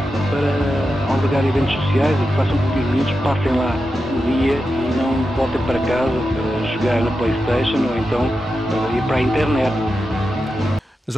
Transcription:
Already playing: G2 D3 G3 D4
0.13 G1 G2 D3 G3, snare, open hi-hat
0.36 G1 D3 G3
0.60 G1 G2 D3 G3, kick, open hi-hat
0.83 G1 D3 G3, kick
1.07 G1, snare, open hi-hat
1.32 G1 D3 G3
1.55 G1 G2 D3 G3, kick, open hi-hat
1.79 G1
2.02 G1 G2 D3 G3, snare, open hi-hat
2.26 G1 D3 G3
2.50 G1 G2 D3 G3, kick, open hi-hat
2.74 G1 D3 G3, kick
2.97 G1, snare, open hi-hat
3.22 G1 D3 G3
3.44 E1 E2 B2 E3, kick, open hi-hat
3.69 E1 B2 E3, kick, open hi-hat
3.92 E1 E2 B2 E3, snare, open hi-hat
4.16 E1 E2 B2 E3, kick, open hi-hat
4.40 E1 E2 B2 E3, kick, open hi-hat
4.63 E1 E2 B2 E3, open hi-hat
4.87 E1 E2 B2 E3, snare, open hi-hat
5.01 snare
5.12 G1 B2 E3, kick, open hi-hat
5.35 E1 E2 B2 E3, kick, open hi-hat
5.59 E1 B2 E3, kick, open hi-hat
5.82 E1 E2 B2 E3, snare, open hi-hat
6.06 D2 E2 B2 E3, kick, open hi-hat
6.31 D2 E2 B2 E3, kick, open hi-hat
6.54 A1 E2 B2 E3, open hi-hat
6.79 G#1 E2 B2 E3, snare, open hi-hat
7.02 B2 E3, kick, open hi-hat
7.26 A1 A2 E3 A3, kick, open hi-hat
7.49 A1 E3 A3, kick, open hi-hat
7.74 A1 A2 E3 A3, snare, open hi-hat
7.97 A1 A2 E3 A3, kick, open hi-hat
8.20 A1 A2 E3 A3, kick, open hi-hat
8.44 A1 A2 E3 A3, open hi-hat
8.68 A1 A2 E3, snare, open hi-hat
8.72 A3
8.92 C2 E3 A3, kick, open hi-hat
9.15 A1 A2 E3 A3, kick, open hi-hat
9.39 A1 E3 A3, kick, open hi-hat
9.63 A1 A2 E3 A3, snare, open hi-hat
9.86 G2 A2 E3 A3, kick, open hi-hat
10.10 G2 A2 E3 A3, kick, open hi-hat
10.32 D2 A2 E3 A3, open hi-hat
10.57 G1 A2 E3 A3, snare, open hi-hat

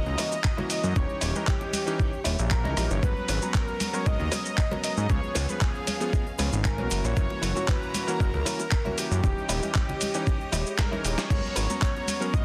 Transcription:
Already playing: E4 F#4 D#5 A#5
0.06 C#2, low conga, cabasa
0.18 E3 A#3 C#4 E4 F#4 A#4 C#5, open hi-hat, high conga, cabasa
0.32 high bongo, cabasa
0.44 kick, clap, cabasa
0.57 E3 A#3 C#4 E4 F#4 A#4 C#5, high bongo, high conga, low conga, cabasa
0.70 D#5, open hi-hat, cabasa
0.83 F#2, cabasa
0.96 D#1 E3 C#4 D#4 G4 C#5, kick, high bongo, high conga, cabasa
1.09 cabasa
1.21 D#1 E4 G4 C#5 D#5, open hi-hat, high bongo, cabasa
1.35 E3 C#4 G4 A#4 D#5, high conga, cabasa
1.47 G4, kick, clap, cabasa
1.61 high bongo, cabasa
1.73 open hi-hat, high conga, cabasa
1.86 E3 C#4 D#4 G4, muted clean electric guitar stroke, high bongo, cabasa
1.99 muted clean electric guitar stroke, kick, cabasa
2.13 cabasa
2.24 D#1 E4 G4 C#5 E5, open hi-hat, high bongo, high conga, cabasa
2.39 A#1, cabasa
2.51 A#4, kick, clap, high bongo, cabasa
2.64 C#2 E3 C#4 D#4 E4 G4 C#5 D#5, high conga, cabasa
2.76 A#1 E3 C#4 D#4 G4, cross-stick, open hi-hat, cabasa
2.90 G1 C#5, high bongo, cabasa
3.02 G#1 F#3 G#3 B3 C#4 F#4 B4 C#5 A#5, kick, high bongo, high conga, cabasa
3.16 cabasa
3.28 G#1 F#4 A#4 B4 C#5, open hi-hat, cabasa
3.42 F#3 B3 C#4 A#5, high bongo, high conga, cabasa
3.54 A#4, muted clean electric guitar stroke, kick, clap, cabasa
3.68 high bongo, cabasa
3.80 open hi-hat, high conga, cabasa
3.93 F#3 B3 C#4 A#4 C#5, muted clean electric guitar stroke, cabasa
4.06 G#1 D#5, kick, high bongo, cabasa
4.20 D#2, low conga, cabasa
4.32 F#3 B3 C#4 F#4 A#4 B4 C#5, open hi-hat, high bongo, high conga, cabasa
4.46 cabasa
4.58 kick, clap, cabasa
4.71 F#3 B3 C#4 F#4 A#4 B4 C#5 A#5, high bongo, high conga, low conga, cabasa
4.84 D#5, open hi-hat, cabasa
4.97 G#2, high bongo, cabasa
5.09 C#2 F3 B3 C#4 G#4 C#5 F5, kick, high conga, cabasa
5.23 cabasa
5.35 C#2 F4 G#4 B4 C#5, open hi-hat, high bongo, cabasa
5.49 F3 B3 C#4 G#4 B4, high conga, cabasa
5.61 G#4, kick, clap, high bongo, cabasa
5.75 cabasa
5.87 C#5, open hi-hat, high conga, cabasa
6.00 F3 B3 C#4 G#4, muted clean electric guitar stroke, high bongo, cabasa
6.13 D#5, muted clean electric guitar stroke, kick, cabasa
6.27 high bongo, cabasa
6.38 C#2 F3 B3 C#4 F4 G#4 B4 C#5 F5, open hi-hat, high conga, cabasa
6.52 G#1, cabasa
6.65 A#4 G#5, kick, clap, high bongo, cabasa
6.78 B1 E3 A#3 C#4 F4 F#4 G#4 B4 C#5, high conga, cabasa
6.90 F#1 E4 F#4 A#4 C#5 F#5 A#5, open hi-hat, high bongo, cabasa
7.04 A#1 C#5, cabasa
7.16 F#1 E3 A#3 C#4 F#4, kick, high conga, cabasa
7.30 high bongo, cabasa
7.42 F#1 E4 F#4 A#4 C#5, open hi-hat, cabasa
7.55 A#2 E3 C#4 F#4, high bongo, high conga, cabasa
7.68 B4, kick, clap, cabasa
7.83 cabasa
7.94 open hi-hat, high bongo, high conga, cabasa
8.07 E3 A#3 C#4 F#4 A#4, muted clean electric guitar stroke, cabasa
8.20 F#1, muted clean electric guitar stroke, kick, high bongo, cabasa
8.34 C#2, low conga, cabasa
8.45 E3 A#3 C#4 E4 F#4 A#4 C#5, open hi-hat, high conga, cabasa
8.59 high bongo, cabasa
8.71 kick, clap, cabasa
8.85 E3 A#3 C#4 E4 F#4 A#4 C#5, high bongo, high conga, low conga, cabasa
8.98 G4, open hi-hat, cabasa
9.11 F#2, cabasa
9.23 D#1 E3 C#4 D#4 G4 C#5 D#5, kick, high bongo, high conga, cabasa
9.38 cabasa
9.49 D#1 E4 G4 C#5 D#5, open hi-hat, high bongo, cabasa
9.62 E3 C#4 G4 D#5, high conga, cabasa
9.74 kick, clap, cabasa
9.89 high bongo, low conga, cabasa
10.01 open hi-hat, high conga, cabasa
10.14 E3 C#4 D#4 G4, muted clean electric guitar stroke, high bongo, cabasa
10.27 muted clean electric guitar stroke, kick, swell, cabasa
10.41 cabasa
10.52 D#1 E4 G4 C#5 D#5, open hi-hat, high bongo, high conga, cabasa
10.66 cabasa
10.78 A#4, kick, snare, clap, high bongo, cabasa
10.91 E3 C#4 D#4 E4 G4 C#5 D#5, high conga, cabasa
11.04 D#1 E3 C#4 D#4 G4, open hi-hat, cabasa
11.06 cabasa
11.18 C#5, snare, high bongo, cabasa
11.30 G#1 F#3 G#3 B3 C#4 F#4 A#4 A#5, kick, crash, high bongo, high conga, cabasa
11.46 cabasa
11.56 G#1 F#4 A#4 B4 C#5, open hi-hat, cabasa
11.69 F#3 B3 C#4 A#5, high bongo, high conga, cabasa
11.81 C#5, muted clean electric guitar stroke, kick, clap, cabasa
11.84 cabasa
11.96 high bongo, cabasa
12.07 open hi-hat, high conga, cabasa
12.21 F#3 B3 C#4 A#4, muted clean electric guitar stroke, cabasa
12.34 G#1 D#5, muted clean electric guitar stroke, kick, high bongo, cabasa

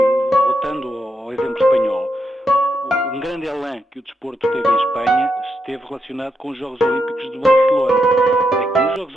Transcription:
Already playing: C5
0.32 C#5
1.38 A#4
1.61 C5
2.47 C#5
2.91 F5
4.44 A#4
4.65 C#5
5.07 F#5
6.81 A#4
7.45 C5
7.89 B4
7.97 B4
8.03 B4
8.11 B4
8.18 B4
8.27 B4
8.33 B4
8.41 B4
8.52 G4 D5
8.75 G4 E5

